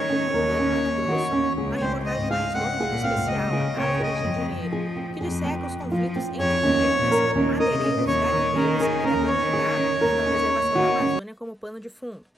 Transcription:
Already playing: cello D#3, accordion C#5
0.10 nylon-string guitar C#4
0.34 cello D#2, nylon-string guitar A#4
0.59 nylon-string guitar C#4
1.08 cello D#3, nylon-string guitar F#4
1.33 cello D#2, nylon-string guitar C#4
1.58 cello C#2, nylon-string guitar G#4
1.76 accordion C#5
1.81 cello C#2, nylon-string guitar C4, accordion C5
2.06 accordion D#5
2.17 cello G#2
2.31 nylon-string guitar G#4, accordion F5
2.54 cello C#2, nylon-string guitar C4, accordion F#5
2.80 nylon-string guitar G#4
2.91 cello A#2
3.03 nylon-string guitar C4, accordion F5
3.15 cello G#2
3.27 cello C#2, accordion D#5
3.50 cello C#3, nylon-string guitar G#4
3.76 cello C#3, nylon-string guitar C4, accordion C#5
4.01 nylon-string guitar G#4, accordion D#5
4.24 cello F2, nylon-string guitar C4
4.36 cello F2
4.59 cello F3
4.73 nylon-string guitar G#4
4.97 nylon-string guitar C4
5.20 cello F2, nylon-string guitar G#4
5.44 nylon-string guitar C4
5.92 cello F3, nylon-string guitar F4
6.16 nylon-string guitar C4
6.39 cello F2, nylon-string guitar G#4, accordion C#5
6.63 cello D#2, nylon-string guitar C#4
6.99 cello A#2
7.11 nylon-string guitar A#4
7.35 cello D#2, nylon-string guitar C#4
7.60 nylon-string guitar A#4, accordion D#5
7.71 cello C3
7.84 nylon-string guitar C#4
7.96 cello A#2
8.07 cello D#2, accordion C#5
8.32 cello D#3, nylon-string guitar A#4
8.56 cello D#3, nylon-string guitar C#4, accordion A#4
8.80 accordion G#4, nylon-string guitar A#4
9.04 nylon-string guitar C#4, accordion A#4
9.16 cello D#2
9.27 accordion C#5
9.41 cello D#3
9.53 nylon-string guitar G#4
9.77 nylon-string guitar C#4
10.01 cello D#2, nylon-string guitar A#4
10.26 nylon-string guitar C#4
10.75 cello D#3, nylon-string guitar F#4
11.00 nylon-string guitar C#4

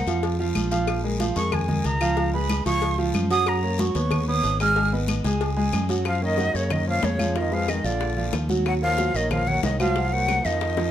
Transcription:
Already playing: flute F#5
0.07 fingered electric bass F2, grand piano F3 F4 F5, cowbell, high conga, short guiro
0.23 cowbell, high conga, long guiro
0.39 grand piano F3 F4 F5, high conga
0.55 fingered electric bass A#1, cowbell, high conga, short guiro, claves
0.71 grand piano F3 F4 F5, cowbell, high conga, short guiro
0.87 cowbell, high conga, long guiro, claves
1.04 grand piano G#3 G#4 A#4, high conga
1.20 grand piano F3 F4 F5, cowbell, high conga, short guiro
1.36 fingered electric bass F2, grand piano G#3 G#4 A#4, flute C#6, cowbell, high conga, short guiro
1.52 flute G#5, cowbell, high conga, low conga, long guiro, claves
1.68 grand piano G#3 G#4 A#4, high conga, low conga
1.84 fingered electric bass C#2, flute A#5, cowbell, short guiro
2.01 grand piano F3 F4 F5, cowbell, short guiro, claves
2.17 grand piano F3 F4 F5, cowbell, high conga, long guiro
2.34 grand piano G#3 G#4 B4, flute B5, high conga
2.49 cowbell, high conga, short guiro, claves
2.66 fingered electric bass C#2, grand piano F3 F4 F5, flute C#6, cowbell, high conga, short guiro
2.82 cowbell, high conga, long guiro
2.98 grand piano F3 F4 F5, high conga
3.14 fingered electric bass F#2, cowbell, high conga, short guiro, claves
3.30 grand piano F#3 F#4 F#5, flute D#6, cowbell, high conga, short guiro
3.46 flute A#5, cowbell, high conga, long guiro, claves
3.63 grand piano A#3 A#4 C#5, high conga
3.78 grand piano F#3 F#4 F#5, flute C#6, cowbell, high conga, short guiro
3.95 fingered electric bass D#2, grand piano B3 B4 C#5, cowbell, high conga, short guiro
4.11 cowbell, high conga, low conga, long guiro, claves
4.28 grand piano B3 B4 C#5, flute D#6, high conga
4.43 fingered electric bass G#1, cowbell, high conga, short guiro
4.60 grand piano G#3 G#4 G#5, flute F6, cowbell, short guiro, claves
4.76 grand piano G#3 G#4 G#5, cowbell, high conga, long guiro
4.92 grand piano B3 B4 D#5, high conga
5.08 cowbell, high conga, short guiro, claves
5.24 fingered electric bass C#2, grand piano G#3 G#4 G#5, cowbell, short guiro
5.41 cowbell, high conga, long guiro
5.57 grand piano G#3 G#4 G#5, high conga
5.73 fingered electric bass F#2, cowbell, high conga, short guiro, claves
5.89 grand piano F#3 F#4 F#5, cowbell, high conga, short guiro
6.05 trombone F3, flute F5, high bongo, high conga, long guiro, claves
6.22 trombone D#3, grand piano A#3 A#4 C#5, flute D#5, high conga
6.38 grand piano F#3 F#4 F#5, high bongo, high conga, short guiro
6.54 fingered electric bass F#2, trombone C#3, grand piano A#3 A#4 C#5, flute C#5, short guiro
6.70 trombone D#3, flute D#5, high bongo, high conga, low conga, long guiro, claves
6.87 trombone F3, grand piano A#3 A#4 C#5, flute F5, high conga
7.03 fingered electric bass F2, trombone C#3, flute C#5, high bongo, low bongo, high conga, short guiro
7.19 grand piano F3 F4 F5, high conga, short guiro, claves
7.35 trombone D#3, grand piano F3 F4 F5, flute D#5, high bongo, high conga, long guiro
7.52 trombone F3, grand piano G#3 G#4 B4, flute F5, high bongo, high conga
7.68 trombone D#3, flute D#5, high bongo, high conga, short guiro, claves
7.84 fingered electric bass A#1, trombone D3, grand piano F3 F4 F5, flute D5, high bongo, high conga, short guiro
8.01 high bongo, high conga, long guiro
8.17 grand piano F3 F4 F5, high conga
8.33 fingered electric bass D#2, high bongo, low bongo, high conga, short guiro, claves
8.49 grand piano F#3 F#4 F#5, high bongo, high conga, short guiro
8.65 trombone F#3, flute F#5, high bongo, high conga, long guiro, claves
8.81 trombone F3, grand piano A#3 A#4 C#5, flute F5, high conga
8.98 grand piano F#3 F#4 F#5, high bongo, high conga, short guiro
9.14 fingered electric bass A#1, trombone D#3, grand piano A#3 A#4 C#5, flute D#5, short guiro
9.31 trombone F3, flute F5, high bongo, high conga, low conga, long guiro, claves
9.47 trombone F#3, grand piano A#3 A#4 C#5, flute F#5, high conga, low conga
9.63 fingered electric bass C2, trombone D#3, flute D#5, high bongo, low bongo, high conga, short guiro
9.80 trombone F3, grand piano F#3 F#4 F#5, flute F5, high conga, short guiro, claves
9.96 grand piano F#3 F#4 F#5, high bongo, high conga, long guiro
10.12 trombone F#3, grand piano A#3 A#4 C5, flute F#5, high bongo, high conga
10.28 high bongo, high conga, short guiro, claves
10.45 fingered electric bass F2, trombone D#3, grand piano F3 F4 F5, flute D#5, high bongo, high conga, short guiro
10.61 high bongo, high conga, long guiro
10.77 grand piano F3 F4 F5, high bongo, high conga

